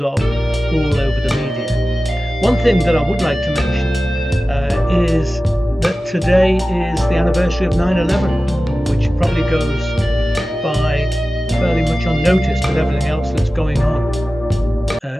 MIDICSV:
0, 0, Header, 1, 7, 480
1, 0, Start_track
1, 0, Key_signature, -2, "major"
1, 0, Tempo, 754717
1, 111, Time_signature, 6, 3, 24, 8
1, 9532, End_track
2, 0, Start_track
2, 0, Title_t, "Lead electric guitar"
2, 0, Program_c, 0, 29
2, 133, Note_on_c, 0, 70, 73
2, 577, Note_off_c, 0, 70, 0
2, 608, Note_on_c, 0, 74, 93
2, 842, Note_off_c, 0, 74, 0
2, 845, Note_on_c, 0, 75, 76
2, 1327, Note_on_c, 0, 77, 90
2, 1332, Note_off_c, 0, 75, 0
2, 2046, Note_on_c, 0, 74, 82
2, 2061, Note_off_c, 0, 77, 0
2, 2286, Note_off_c, 0, 74, 0
2, 2289, Note_on_c, 0, 72, 63
2, 2795, Note_off_c, 0, 72, 0
2, 5896, Note_on_c, 0, 70, 68
2, 6338, Note_off_c, 0, 70, 0
2, 6372, Note_on_c, 0, 74, 83
2, 6586, Note_off_c, 0, 74, 0
2, 6612, Note_on_c, 0, 75, 84
2, 7296, Note_off_c, 0, 75, 0
2, 7330, Note_on_c, 0, 77, 89
2, 8495, Note_off_c, 0, 77, 0
2, 9532, End_track
3, 0, Start_track
3, 0, Title_t, "Clean electric guitar"
3, 0, Program_c, 1, 27
3, 5032, Note_on_c, 1, 70, 61
3, 5038, Note_on_c, 1, 62, 53
3, 5146, Note_off_c, 1, 70, 0
3, 5149, Note_off_c, 1, 62, 0
3, 5151, Note_on_c, 1, 69, 64
3, 5155, Note_on_c, 1, 60, 53
3, 5265, Note_off_c, 1, 69, 0
3, 5267, Note_off_c, 1, 60, 0
3, 5271, Note_on_c, 1, 74, 68
3, 5274, Note_on_c, 1, 65, 60
3, 5385, Note_off_c, 1, 74, 0
3, 5387, Note_off_c, 1, 65, 0
3, 5389, Note_on_c, 1, 72, 63
3, 5504, Note_off_c, 1, 72, 0
3, 5510, Note_on_c, 1, 62, 56
3, 5513, Note_on_c, 1, 70, 54
3, 5853, Note_off_c, 1, 62, 0
3, 5853, Note_off_c, 1, 70, 0
3, 9532, End_track
4, 0, Start_track
4, 0, Title_t, "Tine electric piano"
4, 0, Program_c, 2, 4
4, 101, Note_on_c, 2, 46, 69
4, 110, Note_on_c, 2, 58, 61
4, 120, Note_on_c, 2, 63, 67
4, 127, Note_on_c, 2, 67, 66
4, 136, Note_on_c, 2, 74, 80
4, 248, Control_c, 2, 64, 127
4, 744, Note_off_c, 2, 46, 0
4, 748, Note_off_c, 2, 58, 0
4, 753, Note_off_c, 2, 63, 0
4, 757, Note_off_c, 2, 67, 0
4, 761, Note_off_c, 2, 74, 0
4, 818, Note_on_c, 2, 46, 58
4, 826, Note_on_c, 2, 58, 50
4, 836, Note_on_c, 2, 63, 48
4, 844, Note_on_c, 2, 67, 56
4, 852, Note_on_c, 2, 72, 68
4, 1462, Note_off_c, 2, 46, 0
4, 1466, Note_off_c, 2, 58, 0
4, 1471, Note_off_c, 2, 63, 0
4, 1475, Note_off_c, 2, 67, 0
4, 1479, Note_off_c, 2, 72, 0
4, 1538, Note_on_c, 2, 46, 71
4, 1546, Note_on_c, 2, 58, 59
4, 1557, Note_on_c, 2, 60, 62
4, 1558, Control_c, 2, 64, 0
4, 1563, Note_on_c, 2, 69, 66
4, 1573, Note_on_c, 2, 74, 76
4, 1659, Control_c, 2, 64, 127
4, 2182, Note_off_c, 2, 46, 0
4, 2187, Note_off_c, 2, 58, 0
4, 2192, Note_off_c, 2, 60, 0
4, 2195, Note_off_c, 2, 69, 0
4, 2200, Note_off_c, 2, 74, 0
4, 2262, Note_on_c, 2, 46, 59
4, 2270, Note_on_c, 2, 58, 49
4, 2277, Note_on_c, 2, 60, 52
4, 2287, Note_on_c, 2, 69, 59
4, 2295, Note_on_c, 2, 77, 65
4, 2904, Note_off_c, 2, 46, 0
4, 2908, Note_off_c, 2, 58, 0
4, 2912, Note_off_c, 2, 60, 0
4, 2917, Note_off_c, 2, 69, 0
4, 2921, Note_off_c, 2, 77, 0
4, 2980, Note_on_c, 2, 46, 83
4, 2987, Note_on_c, 2, 58, 84
4, 2997, Note_on_c, 2, 63, 71
4, 2998, Control_c, 2, 64, 0
4, 3006, Note_on_c, 2, 67, 71
4, 3015, Note_on_c, 2, 74, 96
4, 3097, Control_c, 2, 64, 127
4, 3623, Note_off_c, 2, 46, 0
4, 3627, Note_off_c, 2, 58, 0
4, 3632, Note_off_c, 2, 63, 0
4, 3636, Note_off_c, 2, 67, 0
4, 3641, Note_off_c, 2, 74, 0
4, 3964, Note_on_c, 2, 79, 54
4, 4072, Note_off_c, 2, 79, 0
4, 4084, Note_on_c, 2, 81, 63
4, 4192, Note_off_c, 2, 81, 0
4, 4203, Note_on_c, 2, 82, 61
4, 4312, Note_off_c, 2, 82, 0
4, 4326, Note_on_c, 2, 79, 55
4, 4424, Note_on_c, 2, 46, 85
4, 4433, Note_on_c, 2, 58, 75
4, 4441, Control_c, 2, 64, 0
4, 4443, Note_on_c, 2, 60, 82
4, 4450, Note_on_c, 2, 69, 80
4, 4460, Note_on_c, 2, 74, 93
4, 4547, Note_off_c, 2, 79, 0
4, 4569, Control_c, 2, 64, 127
4, 5065, Note_off_c, 2, 46, 0
4, 5070, Note_off_c, 2, 58, 0
4, 5075, Note_off_c, 2, 60, 0
4, 5078, Note_off_c, 2, 69, 0
4, 5083, Note_off_c, 2, 74, 0
4, 5145, Note_on_c, 2, 46, 66
4, 5155, Note_on_c, 2, 58, 59
4, 5162, Note_on_c, 2, 60, 63
4, 5172, Note_on_c, 2, 81, 63
4, 5181, Note_on_c, 2, 71, 59
4, 5207, Note_off_c, 2, 71, 0
4, 5221, Note_on_c, 2, 72, 69
4, 5786, Note_off_c, 2, 46, 0
4, 5791, Note_off_c, 2, 58, 0
4, 5794, Note_off_c, 2, 60, 0
4, 5799, Note_off_c, 2, 81, 0
4, 5824, Note_off_c, 2, 72, 0
4, 5867, Note_on_c, 2, 46, 73
4, 5874, Note_on_c, 2, 58, 63
4, 5879, Control_c, 2, 64, 0
4, 5882, Note_on_c, 2, 63, 65
4, 5890, Note_on_c, 2, 67, 72
4, 5900, Note_on_c, 2, 73, 69
4, 5927, Note_off_c, 2, 73, 0
4, 5941, Note_on_c, 2, 74, 76
4, 6005, Control_c, 2, 64, 127
4, 6507, Note_off_c, 2, 46, 0
4, 6510, Note_off_c, 2, 58, 0
4, 6514, Note_off_c, 2, 63, 0
4, 6518, Note_off_c, 2, 67, 0
4, 6544, Note_off_c, 2, 74, 0
4, 6583, Note_on_c, 2, 46, 57
4, 6591, Note_on_c, 2, 58, 53
4, 6601, Note_on_c, 2, 63, 56
4, 6610, Note_on_c, 2, 67, 54
4, 6618, Note_on_c, 2, 75, 64
4, 7225, Note_off_c, 2, 46, 0
4, 7229, Note_off_c, 2, 58, 0
4, 7234, Note_off_c, 2, 63, 0
4, 7239, Note_off_c, 2, 67, 0
4, 7242, Note_off_c, 2, 75, 0
4, 7303, Note_on_c, 2, 46, 72
4, 7313, Note_on_c, 2, 58, 72
4, 7319, Control_c, 2, 64, 0
4, 7320, Note_on_c, 2, 60, 66
4, 7331, Note_on_c, 2, 69, 67
4, 7338, Note_on_c, 2, 74, 77
4, 7430, Control_c, 2, 64, 127
4, 7945, Note_off_c, 2, 46, 0
4, 7950, Note_off_c, 2, 58, 0
4, 7953, Note_off_c, 2, 60, 0
4, 7959, Note_off_c, 2, 69, 0
4, 7962, Note_off_c, 2, 74, 0
4, 8023, Note_on_c, 2, 46, 71
4, 8032, Note_on_c, 2, 58, 67
4, 8041, Note_on_c, 2, 60, 66
4, 8049, Note_on_c, 2, 69, 67
4, 8058, Note_on_c, 2, 72, 78
4, 8665, Note_off_c, 2, 46, 0
4, 8669, Note_off_c, 2, 58, 0
4, 8674, Note_off_c, 2, 60, 0
4, 8678, Note_off_c, 2, 69, 0
4, 8682, Note_off_c, 2, 72, 0
4, 8742, Note_on_c, 2, 46, 90
4, 8751, Note_on_c, 2, 58, 83
4, 8759, Control_c, 2, 64, 0
4, 8760, Note_on_c, 2, 63, 82
4, 8767, Note_on_c, 2, 67, 79
4, 8775, Note_on_c, 2, 74, 99
4, 8857, Control_c, 2, 64, 127
4, 9384, Note_off_c, 2, 46, 0
4, 9389, Note_off_c, 2, 58, 0
4, 9393, Note_off_c, 2, 63, 0
4, 9397, Note_off_c, 2, 67, 0
4, 9401, Note_off_c, 2, 74, 0
4, 9459, Note_on_c, 2, 46, 65
4, 9467, Note_on_c, 2, 58, 69
4, 9477, Note_on_c, 2, 63, 64
4, 9484, Note_on_c, 2, 67, 68
4, 9494, Note_on_c, 2, 74, 83
4, 9532, Note_off_c, 2, 46, 0
4, 9532, Note_off_c, 2, 58, 0
4, 9532, Note_off_c, 2, 63, 0
4, 9532, Note_off_c, 2, 67, 0
4, 9532, Note_off_c, 2, 74, 0
4, 9532, End_track
5, 0, Start_track
5, 0, Title_t, "Fingered electric bass"
5, 0, Program_c, 3, 33
5, 114, Note_on_c, 3, 34, 90
5, 567, Note_off_c, 3, 34, 0
5, 589, Note_on_c, 3, 33, 81
5, 806, Note_off_c, 3, 33, 0
5, 1080, Note_on_c, 3, 34, 70
5, 1530, Note_off_c, 3, 34, 0
5, 1560, Note_on_c, 3, 34, 89
5, 2042, Note_off_c, 3, 34, 0
5, 2042, Note_on_c, 3, 36, 73
5, 2253, Note_off_c, 3, 36, 0
5, 2281, Note_on_c, 3, 36, 75
5, 2731, Note_off_c, 3, 36, 0
5, 2758, Note_on_c, 3, 33, 71
5, 2971, Note_off_c, 3, 33, 0
5, 2996, Note_on_c, 3, 34, 86
5, 3448, Note_off_c, 3, 34, 0
5, 3473, Note_on_c, 3, 33, 80
5, 3688, Note_off_c, 3, 33, 0
5, 3959, Note_on_c, 3, 34, 72
5, 4410, Note_off_c, 3, 34, 0
5, 4440, Note_on_c, 3, 34, 90
5, 4912, Note_off_c, 3, 34, 0
5, 4912, Note_on_c, 3, 36, 80
5, 5128, Note_off_c, 3, 36, 0
5, 5161, Note_on_c, 3, 36, 81
5, 5611, Note_off_c, 3, 36, 0
5, 5643, Note_on_c, 3, 33, 70
5, 5854, Note_off_c, 3, 33, 0
5, 5878, Note_on_c, 3, 34, 86
5, 6329, Note_off_c, 3, 34, 0
5, 6352, Note_on_c, 3, 33, 76
5, 6568, Note_off_c, 3, 33, 0
5, 6838, Note_on_c, 3, 34, 78
5, 7289, Note_off_c, 3, 34, 0
5, 7319, Note_on_c, 3, 34, 93
5, 7770, Note_off_c, 3, 34, 0
5, 7800, Note_on_c, 3, 36, 77
5, 8012, Note_off_c, 3, 36, 0
5, 8038, Note_on_c, 3, 36, 75
5, 8489, Note_off_c, 3, 36, 0
5, 8516, Note_on_c, 3, 33, 78
5, 8730, Note_off_c, 3, 33, 0
5, 8753, Note_on_c, 3, 34, 87
5, 9207, Note_off_c, 3, 34, 0
5, 9231, Note_on_c, 3, 33, 83
5, 9447, Note_off_c, 3, 33, 0
5, 9532, End_track
6, 0, Start_track
6, 0, Title_t, "Muted fingered electric bass strokes"
6, 845, Note_on_c, 9, 29, 40
6, 909, Note_off_c, 9, 29, 0
6, 3725, Note_on_c, 9, 29, 38
6, 3789, Note_off_c, 9, 29, 0
6, 6606, Note_on_c, 9, 29, 40
6, 6669, Note_off_c, 9, 29, 0
6, 9532, End_track
7, 0, Start_track
7, 0, Title_t, "Drums"
7, 107, Note_on_c, 9, 42, 61
7, 108, Note_on_c, 9, 36, 100
7, 171, Note_off_c, 9, 42, 0
7, 172, Note_off_c, 9, 36, 0
7, 342, Note_on_c, 9, 42, 45
7, 406, Note_off_c, 9, 42, 0
7, 583, Note_on_c, 9, 36, 66
7, 587, Note_on_c, 9, 42, 49
7, 646, Note_off_c, 9, 36, 0
7, 651, Note_off_c, 9, 42, 0
7, 818, Note_on_c, 9, 42, 51
7, 833, Note_on_c, 9, 37, 92
7, 881, Note_off_c, 9, 42, 0
7, 896, Note_off_c, 9, 37, 0
7, 1068, Note_on_c, 9, 42, 47
7, 1131, Note_off_c, 9, 42, 0
7, 1308, Note_on_c, 9, 42, 49
7, 1371, Note_off_c, 9, 42, 0
7, 1548, Note_on_c, 9, 42, 59
7, 1611, Note_off_c, 9, 42, 0
7, 1784, Note_on_c, 9, 42, 41
7, 1848, Note_off_c, 9, 42, 0
7, 2030, Note_on_c, 9, 42, 53
7, 2094, Note_off_c, 9, 42, 0
7, 2262, Note_on_c, 9, 42, 51
7, 2277, Note_on_c, 9, 37, 88
7, 2325, Note_off_c, 9, 42, 0
7, 2341, Note_off_c, 9, 37, 0
7, 2510, Note_on_c, 9, 42, 49
7, 2574, Note_off_c, 9, 42, 0
7, 2749, Note_on_c, 9, 42, 56
7, 2750, Note_on_c, 9, 36, 77
7, 2813, Note_off_c, 9, 42, 0
7, 2814, Note_off_c, 9, 36, 0
7, 2990, Note_on_c, 9, 36, 104
7, 2991, Note_on_c, 9, 42, 59
7, 3053, Note_off_c, 9, 36, 0
7, 3054, Note_off_c, 9, 42, 0
7, 3230, Note_on_c, 9, 42, 42
7, 3293, Note_off_c, 9, 42, 0
7, 3466, Note_on_c, 9, 36, 73
7, 3475, Note_on_c, 9, 42, 44
7, 3529, Note_off_c, 9, 36, 0
7, 3538, Note_off_c, 9, 42, 0
7, 3704, Note_on_c, 9, 42, 61
7, 3719, Note_on_c, 9, 37, 95
7, 3767, Note_off_c, 9, 42, 0
7, 3782, Note_off_c, 9, 37, 0
7, 3953, Note_on_c, 9, 42, 43
7, 4017, Note_off_c, 9, 42, 0
7, 4193, Note_on_c, 9, 42, 52
7, 4257, Note_off_c, 9, 42, 0
7, 4432, Note_on_c, 9, 42, 61
7, 4496, Note_off_c, 9, 42, 0
7, 4670, Note_on_c, 9, 42, 42
7, 4734, Note_off_c, 9, 42, 0
7, 4908, Note_on_c, 9, 36, 71
7, 4916, Note_on_c, 9, 42, 48
7, 4971, Note_off_c, 9, 36, 0
7, 4980, Note_off_c, 9, 42, 0
7, 5146, Note_on_c, 9, 42, 53
7, 5161, Note_on_c, 9, 38, 45
7, 5209, Note_off_c, 9, 42, 0
7, 5224, Note_off_c, 9, 38, 0
7, 5395, Note_on_c, 9, 48, 61
7, 5396, Note_on_c, 9, 42, 46
7, 5458, Note_off_c, 9, 48, 0
7, 5460, Note_off_c, 9, 42, 0
7, 5513, Note_on_c, 9, 47, 59
7, 5577, Note_off_c, 9, 47, 0
7, 5636, Note_on_c, 9, 42, 56
7, 5636, Note_on_c, 9, 45, 75
7, 5699, Note_off_c, 9, 42, 0
7, 5699, Note_off_c, 9, 45, 0
7, 5755, Note_on_c, 9, 43, 71
7, 5818, Note_off_c, 9, 43, 0
7, 5872, Note_on_c, 9, 36, 104
7, 5873, Note_on_c, 9, 42, 59
7, 5935, Note_off_c, 9, 36, 0
7, 5936, Note_off_c, 9, 42, 0
7, 6110, Note_on_c, 9, 42, 46
7, 6173, Note_off_c, 9, 42, 0
7, 6346, Note_on_c, 9, 36, 71
7, 6351, Note_on_c, 9, 42, 47
7, 6409, Note_off_c, 9, 36, 0
7, 6415, Note_off_c, 9, 42, 0
7, 6583, Note_on_c, 9, 42, 57
7, 6598, Note_on_c, 9, 37, 88
7, 6646, Note_off_c, 9, 42, 0
7, 6661, Note_off_c, 9, 37, 0
7, 6832, Note_on_c, 9, 42, 45
7, 6896, Note_off_c, 9, 42, 0
7, 7071, Note_on_c, 9, 42, 51
7, 7134, Note_off_c, 9, 42, 0
7, 7309, Note_on_c, 9, 42, 64
7, 7373, Note_off_c, 9, 42, 0
7, 7547, Note_on_c, 9, 42, 41
7, 7611, Note_off_c, 9, 42, 0
7, 7793, Note_on_c, 9, 42, 51
7, 7857, Note_off_c, 9, 42, 0
7, 8026, Note_on_c, 9, 42, 59
7, 8041, Note_on_c, 9, 37, 90
7, 8089, Note_off_c, 9, 42, 0
7, 8104, Note_off_c, 9, 37, 0
7, 8272, Note_on_c, 9, 42, 50
7, 8336, Note_off_c, 9, 42, 0
7, 8507, Note_on_c, 9, 42, 53
7, 8509, Note_on_c, 9, 36, 87
7, 8570, Note_off_c, 9, 42, 0
7, 8573, Note_off_c, 9, 36, 0
7, 8749, Note_on_c, 9, 36, 100
7, 8749, Note_on_c, 9, 42, 60
7, 8812, Note_off_c, 9, 36, 0
7, 8813, Note_off_c, 9, 42, 0
7, 8989, Note_on_c, 9, 42, 47
7, 9053, Note_off_c, 9, 42, 0
7, 9225, Note_on_c, 9, 36, 72
7, 9234, Note_on_c, 9, 42, 51
7, 9288, Note_off_c, 9, 36, 0
7, 9297, Note_off_c, 9, 42, 0
7, 9463, Note_on_c, 9, 42, 57
7, 9478, Note_on_c, 9, 37, 94
7, 9527, Note_off_c, 9, 42, 0
7, 9532, Note_off_c, 9, 37, 0
7, 9532, End_track
0, 0, End_of_file